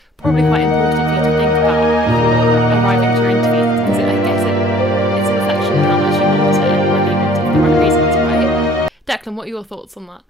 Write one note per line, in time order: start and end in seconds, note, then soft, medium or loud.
0.22 3.84 D#2 soft
0.22 2.03 D#2 soft
0.22 3.92 D#3 soft
0.22 3.85 A#3 soft
0.22 3.85 D#4 soft
0.22 3.85 A#4 soft
0.22 3.85 D#5 soft
0.22 1.58 F#5 soft
0.70 2.51 D#4 soft
0.70 1.44 D#5 soft
1.15 2.96 A#4 soft
1.15 1.62 C#5 soft
1.61 3.42 D#5 soft
1.61 2.34 D#5 soft
1.61 2.08 G#5 soft
2.06 2.80 A#2 soft
2.06 4.32 A#3 soft
2.06 2.54 A#5 medium
2.52 3.92 D#4 soft
2.52 3.26 D#5 soft
2.52 3.45 F#5 soft
2.97 6.87 A#4 soft
2.97 3.43 C#5 soft
3.43 3.89 D#5 soft
3.43 3.93 D#5 soft
3.43 3.89 F5 soft
3.87 5.68 G2 soft
3.87 7.49 G2 soft
3.87 7.56 G2 soft
3.87 7.49 A#3 soft
3.87 8.39 F4 soft
3.87 7.50 G4 soft
3.87 7.54 D5 soft
3.87 4.77 E5 soft
4.33 6.16 A#3 soft
4.33 5.07 D5 soft
4.78 5.26 C5 soft
4.78 5.72 D5 soft
4.78 6.61 D5 soft
5.25 7.06 F4 soft
5.25 6.01 D5 soft
5.72 7.56 D3 soft
5.72 6.46 D3 soft
5.72 7.06 G5 medium
6.17 8.88 A#3 soft
6.17 6.90 D5 soft
6.62 7.08 C5 soft
6.62 7.56 D5 soft
7.07 7.56 F4 soft
7.07 7.53 D5 soft
7.52 8.88 D#2 soft
7.52 8.88 D#3 soft
7.52 8.88 A#3 soft
7.52 8.88 F#4 soft
7.52 8.88 D#5 soft
7.52 8.39 F5 medium
7.97 8.88 D#4 soft
7.97 8.70 D#5 soft
8.43 8.88 D#4 soft
8.43 8.88 C#5 soft
8.43 8.88 D#5 soft